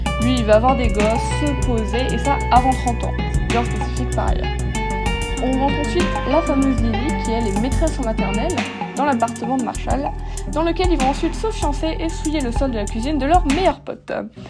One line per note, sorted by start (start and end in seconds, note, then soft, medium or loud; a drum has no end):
0.00 4.72 B1 medium
0.00 9.76 F#4 medium
0.00 9.76 A6 medium
0.06 0.12 C#3 medium
0.06 0.68 D5 loud
0.06 open hi-hat medium
0.06 high tom medium
0.06 high bongo medium
0.22 0.32 B2 loud
0.22 open hi-hat medium
0.37 0.52 C#3 medium
0.37 closed hi-hat medium
0.53 0.67 B2 loud
0.53 closed hi-hat soft
0.68 0.75 B2 medium
0.68 0.99 C#5 loud
0.68 high tom medium
0.84 0.95 B2 medium
0.84 kick loud
0.84 closed hi-hat soft
0.89 closed hi-hat soft
0.95 closed hi-hat soft
1.00 1.06 E3 medium
1.00 1.31 A4 loud
1.00 snare loud
1.00 closed hi-hat medium
1.05 closed hi-hat soft
1.10 closed hi-hat soft
1.15 1.22 C#3 medium
1.15 closed hi-hat soft
1.15 high bongo medium
1.31 1.42 B2 loud
1.31 1.93 B4 loud
1.47 1.62 C#3 medium
1.47 closed hi-hat soft
1.62 1.77 B2 loud
1.62 kick loud
1.62 closed hi-hat medium
1.78 1.84 B2 medium
1.78 closed hi-hat soft
1.88 closed hi-hat soft
1.93 2.04 B2 medium
1.93 2.24 G#4 loud
1.93 high bongo soft
1.99 closed hi-hat soft
2.09 2.15 E3 medium
2.09 closed hi-hat medium
2.25 2.31 C#3 medium
2.25 2.56 A4 loud
2.25 closed hi-hat medium
2.40 2.51 B2 loud
2.40 closed hi-hat soft
2.56 2.71 C#3 medium
2.56 3.18 B4 loud
2.56 kick loud
2.56 open hi-hat medium
2.56 high tom medium
2.56 high bongo medium
2.72 2.86 B2 loud
2.72 open hi-hat medium
2.87 2.94 B2 medium
2.87 closed hi-hat medium
3.03 3.14 B2 medium
3.03 closed hi-hat soft
3.19 3.25 E3 medium
3.19 3.27 G#4 medium
3.19 high tom loud
3.34 3.41 C#3 medium
3.34 kick loud
3.34 closed hi-hat medium
3.50 3.60 B2 loud
3.50 4.46 F#4 loud
3.50 snare loud
3.50 closed hi-hat medium
3.65 3.80 C#3 medium
3.65 closed hi-hat soft
3.71 closed hi-hat soft
3.76 closed hi-hat soft
3.81 3.96 B2 loud
3.81 high bongo medium
3.97 4.03 B2 medium
3.97 closed hi-hat soft
4.12 4.23 B2 medium
4.12 closed hi-hat medium
4.28 4.34 E3 medium
4.28 kick loud
4.28 closed hi-hat soft
4.44 4.50 C#3 medium
4.44 4.52 G#4 medium
4.44 high bongo soft
4.59 4.70 B2 loud
4.59 closed hi-hat medium
4.75 8.50 G1 medium
4.75 4.90 A3 medium
4.75 5.05 A4 loud
4.75 closed hi-hat medium
4.90 5.05 G3 loud
4.90 closed hi-hat soft
5.06 5.12 G3 medium
5.06 5.64 A#4 loud
5.06 kick medium
5.06 open hi-hat medium
5.06 high tom medium
5.06 high bongo medium
5.14 kick medium
5.22 5.32 G2 medium
5.22 kick medium
5.22 open hi-hat medium
5.29 kick medium
5.37 5.44 C4 medium
5.37 closed hi-hat medium
5.53 5.59 A3 medium
5.53 closed hi-hat soft
5.68 5.79 G2 loud
5.68 5.99 A#4 medium
5.68 high tom loud
5.84 5.99 A3 medium
5.84 closed hi-hat soft
6.00 6.14 G3 loud
6.00 6.30 C5 loud
6.00 kick loud
6.00 snare loud
6.00 closed hi-hat medium
6.15 6.22 G3 medium
6.15 closed hi-hat soft
6.15 high bongo medium
6.31 6.42 G2 medium
6.31 6.89 D5 loud
6.47 6.53 C4 medium
6.47 closed hi-hat soft
6.62 6.69 A3 medium
6.62 closed hi-hat medium
6.78 6.88 G2 loud
6.78 kick loud
6.78 closed hi-hat soft
6.94 7.08 A3 medium
6.94 8.18 A4 loud
6.94 high bongo soft
7.09 7.24 G3 loud
7.09 closed hi-hat medium
7.25 7.31 G3 medium
7.25 closed hi-hat medium
7.40 7.51 G2 medium
7.40 closed hi-hat soft
7.43 closed hi-hat soft
7.46 closed hi-hat soft
7.48 closed hi-hat soft
7.51 closed hi-hat soft
7.53 7.62 C4 medium
7.53 closed hi-hat soft
7.53 open hi-hat medium
7.53 high tom medium
7.53 high bongo medium
7.72 7.78 A3 medium
7.72 kick loud
7.72 open hi-hat medium
7.74 kick medium
7.76 kick medium
7.78 kick medium
7.81 kick medium
7.85 7.98 G2 loud
7.85 kick soft
7.85 closed hi-hat medium
8.03 8.18 A3 medium
8.03 closed hi-hat soft
8.19 8.33 G3 loud
8.19 8.98 A#4 medium
8.19 high tom loud
8.34 8.41 G3 medium
8.34 closed hi-hat medium
8.50 8.60 G2 medium
8.50 closed hi-hat medium
8.58 snare loud
8.65 8.72 C4 medium
8.65 closed hi-hat soft
8.81 8.92 F3 medium
8.81 high bongo medium
8.97 9.12 G3 medium
8.97 9.40 A4 medium
8.97 closed hi-hat medium
9.12 9.19 A#3 loud
9.12 closed hi-hat soft
9.20 closed hi-hat soft
9.28 9.39 A#3 medium
9.28 closed hi-hat soft
9.36 closed hi-hat medium
9.44 9.54 F3 medium
9.44 high bongo soft
9.59 9.66 D4 medium
9.59 closed hi-hat medium
9.75 13.72 E1 medium
9.75 13.72 G4 medium
9.75 13.72 A5 medium
9.75 closed hi-hat medium
9.90 kick loud
9.90 closed hi-hat medium
10.06 high bongo medium
10.37 closed hi-hat medium
10.53 closed hi-hat soft
10.84 kick loud
10.84 closed hi-hat medium
10.84 high bongo soft
11.00 snare loud
11.00 closed hi-hat medium
11.15 closed hi-hat soft
11.62 kick medium
11.62 closed hi-hat medium
11.62 high bongo medium
12.09 closed hi-hat soft
12.25 closed hi-hat medium
12.40 closed hi-hat medium
12.56 kick loud
12.56 high bongo soft
12.87 closed hi-hat medium
13.03 closed hi-hat soft
13.34 kick loud
13.34 closed hi-hat medium
13.50 snare loud
13.50 closed hi-hat medium
13.65 closed hi-hat soft